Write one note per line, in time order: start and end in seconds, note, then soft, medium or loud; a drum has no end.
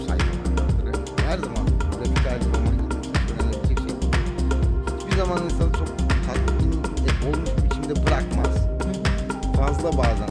0.00 10.30 C3 medium
0.00 10.30 D#3 medium
0.00 7.54 A#3 medium
0.00 3.63 D4 medium
0.08 0.17 C2 medium
0.08 closed hi-hat medium
0.08 high conga loud
0.08 shaker soft
0.20 0.32 F4 loud
0.20 kick loud
0.20 cross-stick medium
0.20 clap loud
0.20 low bongo loud
0.20 low conga medium
0.20 shaker medium
0.33 closed hi-hat soft
0.33 high conga loud
0.33 shaker soft
0.45 1.02 C2 medium
0.45 0.56 C4 loud
0.45 low bongo medium
0.45 high conga loud
0.45 shaker medium
0.57 0.68 C5 medium
0.57 cross-stick medium
0.57 closed hi-hat medium
0.57 high bongo medium
0.57 shaker soft
0.69 kick loud
0.69 mid tom medium
0.69 low bongo medium
0.69 shaker soft
0.82 0.89 G4 loud
0.93 1.05 G4 medium
0.93 cross-stick medium
0.93 high bongo medium
0.93 low bongo medium
0.93 shaker medium
1.07 closed hi-hat medium
1.07 shaker soft
1.18 1.30 G4 medium
1.18 kick loud
1.18 clap loud
1.18 low bongo medium
1.18 shaker soft
1.31 1.43 G3 medium
1.31 closed hi-hat soft
1.31 high conga medium
1.31 shaker soft
1.43 cross-stick medium
1.43 low bongo medium
1.43 shaker medium
1.56 1.74 G1 medium
1.56 1.67 C4 medium
1.56 closed hi-hat medium
1.56 shaker soft
1.67 1.75 G4 medium
1.67 kick loud
1.67 low bongo medium
1.67 shaker soft
1.80 1.89 D#2 medium
1.80 cross-stick medium
1.80 closed hi-hat soft
1.92 2.04 G4 medium
1.92 high bongo medium
1.92 low bongo medium
1.92 shaker medium
2.05 2.14 C2 medium
2.05 2.16 C4 medium
2.05 closed hi-hat medium
2.05 high conga loud
2.05 shaker soft
2.16 kick loud
2.16 cross-stick medium
2.16 clap loud
2.16 low bongo medium
2.16 low conga medium
2.16 shaker soft
2.30 2.41 G3 medium
2.30 closed hi-hat soft
2.30 high conga loud
2.30 shaker soft
2.41 2.98 C2 medium
2.41 2.53 G4 medium
2.41 low bongo loud
2.41 high conga loud
2.41 shaker medium
2.54 cross-stick medium
2.54 closed hi-hat medium
2.54 high bongo medium
2.54 high conga medium
2.54 shaker soft
2.66 2.73 C4 loud
2.66 kick loud
2.66 mid tom medium
2.66 low bongo medium
2.66 shaker soft
2.79 2.89 D#4 loud
2.79 high bongo medium
2.91 cross-stick medium
2.91 low bongo medium
2.91 shaker medium
3.03 3.14 C4 medium
3.03 closed hi-hat medium
3.03 shaker soft
3.15 3.27 G3 medium
3.15 kick loud
3.15 clap loud
3.15 low bongo medium
3.15 shaker soft
3.28 closed hi-hat soft
3.28 low conga medium
3.28 shaker soft
3.39 3.49 C2 medium
3.39 3.51 G4 medium
3.39 cross-stick medium
3.39 low bongo medium
3.39 shaker medium
3.53 3.64 C5 loud
3.53 closed hi-hat medium
3.53 shaker soft
3.64 3.74 C2 loud
3.64 7.56 F4 medium
3.64 kick loud
3.64 low bongo medium
3.64 shaker soft
3.77 3.84 C4 loud
3.77 cross-stick medium
3.77 closed hi-hat soft
3.89 4.00 G4 medium
3.89 high bongo medium
3.89 low bongo medium
3.89 shaker medium
4.02 4.11 C2 loud
4.02 closed hi-hat medium
4.02 high conga medium
4.02 shaker soft
4.13 4.26 F4 loud
4.13 kick loud
4.13 cross-stick medium
4.13 clap loud
4.13 low bongo medium
4.13 low conga loud
4.13 shaker soft
4.26 closed hi-hat soft
4.26 high conga loud
4.26 shaker soft
4.38 4.95 C2 medium
4.38 4.50 C4 loud
4.38 low bongo medium
4.38 high conga loud
4.38 shaker medium
4.51 4.62 C5 medium
4.51 cross-stick medium
4.51 closed hi-hat medium
4.51 high bongo medium
4.51 shaker soft
4.63 kick loud
4.63 mid tom medium
4.63 low bongo medium
4.63 shaker soft
4.75 4.82 G4 loud
4.87 4.99 G4 medium
4.87 cross-stick medium
4.87 high bongo medium
4.87 low bongo medium
4.87 shaker medium
5.00 closed hi-hat medium
5.00 shaker soft
5.12 5.23 G4 medium
5.12 kick medium
5.12 clap loud
5.12 low bongo medium
5.12 shaker soft
5.24 5.36 G3 medium
5.24 closed hi-hat soft
5.24 high conga medium
5.24 shaker soft
5.37 cross-stick medium
5.37 low bongo medium
5.37 shaker medium
5.49 5.68 G1 medium
5.49 5.60 C4 medium
5.49 closed hi-hat medium
5.49 shaker soft
5.61 5.68 G4 medium
5.61 kick loud
5.61 low bongo medium
5.61 shaker soft
5.74 5.83 D#2 loud
5.74 cross-stick loud
5.74 closed hi-hat soft
5.86 5.97 G4 medium
5.86 high bongo medium
5.86 low bongo medium
5.86 shaker medium
5.98 6.07 C2 loud
5.98 6.09 C4 medium
5.98 closed hi-hat medium
5.98 high conga loud
5.98 shaker soft
6.10 kick loud
6.10 cross-stick medium
6.10 clap loud
6.10 low bongo medium
6.10 low conga medium
6.10 shaker medium
6.22 6.34 G3 medium
6.22 closed hi-hat soft
6.22 high conga loud
6.22 shaker soft
6.35 6.86 C2 medium
6.35 6.46 G4 medium
6.35 clap soft
6.35 mid tom medium
6.35 low bongo medium
6.35 high conga loud
6.35 low conga medium
6.35 shaker medium
6.47 cross-stick medium
6.47 closed hi-hat medium
6.47 high bongo medium
6.47 high conga medium
6.47 shaker soft
6.59 6.66 C4 loud
6.59 kick loud
6.59 mid tom medium
6.59 low bongo medium
6.59 shaker soft
6.72 6.83 D#4 loud
6.72 closed hi-hat soft
6.72 high bongo medium
6.72 shaker soft
6.84 6.94 G1 medium
6.84 cross-stick medium
6.84 low bongo medium
6.84 high conga medium
6.84 shaker medium
6.97 7.41 C2 medium
6.97 7.07 C4 medium
6.97 closed hi-hat medium
6.97 shaker soft
7.09 7.20 G3 medium
7.09 kick medium
7.09 clap loud
7.09 low bongo medium
7.09 shaker medium
7.21 closed hi-hat soft
7.21 high bongo medium
7.21 low conga medium
7.21 shaker soft
7.33 7.45 G4 medium
7.33 cross-stick medium
7.33 low bongo medium
7.33 shaker medium
7.46 7.55 G1 loud
7.46 7.57 C5 loud
7.46 closed hi-hat medium
7.46 shaker soft
7.58 7.68 C2 loud
7.58 10.30 D3 loud
7.58 10.30 C4 medium
7.58 7.97 F5 loud
7.58 kick loud
7.58 low bongo medium
7.58 shaker soft
7.71 7.77 C4 loud
7.71 cross-stick loud
7.71 closed hi-hat soft
7.83 7.94 G4 medium
7.83 high bongo medium
7.83 low bongo medium
7.83 shaker medium
7.95 8.04 C2 loud
7.95 8.32 D#5 medium
7.95 closed hi-hat medium
7.95 high conga loud
7.95 shaker soft
8.07 8.19 F4 loud
8.07 kick loud
8.07 cross-stick medium
8.07 clap loud
8.07 low bongo medium
8.07 low conga loud
8.07 shaker medium
8.20 closed hi-hat soft
8.20 high conga loud
8.20 shaker soft
8.31 8.89 C2 medium
8.31 8.43 C4 medium
8.31 9.32 D#5 loud
8.31 low bongo medium
8.31 high conga loud
8.31 shaker medium
8.44 8.55 C5 medium
8.44 cross-stick loud
8.44 closed hi-hat medium
8.44 high bongo medium
8.44 shaker soft
8.56 kick loud
8.56 mid tom medium
8.56 low bongo medium
8.56 shaker soft
8.69 8.75 G4 loud
8.80 8.92 G4 medium
8.80 cross-stick medium
8.80 high bongo medium
8.80 low bongo medium
8.80 shaker medium
8.94 closed hi-hat medium
8.94 shaker soft
9.05 9.17 G4 medium
9.05 kick loud
9.05 clap medium
9.05 low bongo medium
9.05 shaker medium
9.18 9.29 G3 medium
9.18 closed hi-hat soft
9.18 high conga medium
9.18 shaker soft
9.29 9.35 A#5 medium
9.29 cross-stick medium
9.29 low bongo medium
9.29 shaker medium
9.34 10.30 G5 loud
9.43 9.61 G1 medium
9.43 9.53 C4 medium
9.43 closed hi-hat medium
9.43 shaker soft
9.54 9.62 G4 medium
9.54 kick loud
9.54 low bongo medium
9.54 shaker medium
9.67 9.76 D#2 loud
9.67 cross-stick loud
9.67 closed hi-hat soft
9.79 9.91 G4 medium
9.79 high bongo medium
9.79 low bongo loud
9.79 shaker medium
9.92 10.01 C2 loud
9.92 10.03 C4 medium
9.92 closed hi-hat medium
9.92 high conga loud
9.92 shaker soft
10.03 kick loud
10.03 cross-stick medium
10.03 clap loud
10.03 low bongo medium
10.03 low conga medium
10.03 shaker medium
10.16 10.28 G3 medium
10.16 closed hi-hat soft
10.16 high conga loud
10.16 shaker soft